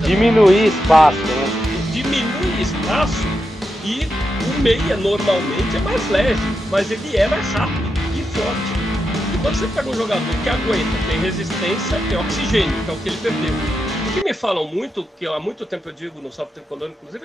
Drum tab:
CC |----------------|x---------------|----------------|----------------|
HH |----------------|--o-o-o-o-o-o-o-|o-o-o-o-o-o-o-o-|o-o-o-o-o-o-o-o-|
SD |o---o-o-o---o-o-|----o-------o--o|----o-------o---|----o-------o---|
T2 |----------------|----------------|----------------|----------------|
FT |----------------|----------------|----------------|----------------|
BD |o-------o-------|o-------o-o---oo|o-------o-o---oo|o-------o-o---oo|

CC |----------------|x---------------|----------------|----------------|
HH |o-o-o-o---------|o-o-o-o-o-o-o-o-|o-o-o-o-o-o-o-o-|o-o-o-o-o-o-o-o-|
SD |----o---o-------|----o-------o--o|----o-------o--o|----o-------o--o|
T2 |------------o---|----------------|----------------|----------------|
FT |--------------o-|----------------|----------------|----------------|
BD |o-------o-------|o-------o-o---oo|o-------o-o---oo|o-------o-o---oo|

CC |----------------|
HH |o-o-o-o-o-o-----|
SD |----o-------o-o-|
T2 |----------------|
FT |----------------|
BD |o-------o-o-----|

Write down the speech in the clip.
Diminuir espaço, né? tenha- Diminui espaço e o meia normalmente é mais leve, mas ele era rápido e forte. E quando você pega um jogador que aguenta, tem resistência, tem oxigênio, que é o que ele perdeu. O que me falam muito, que há muito tempo eu digo no Salto Tricolor, inclusive,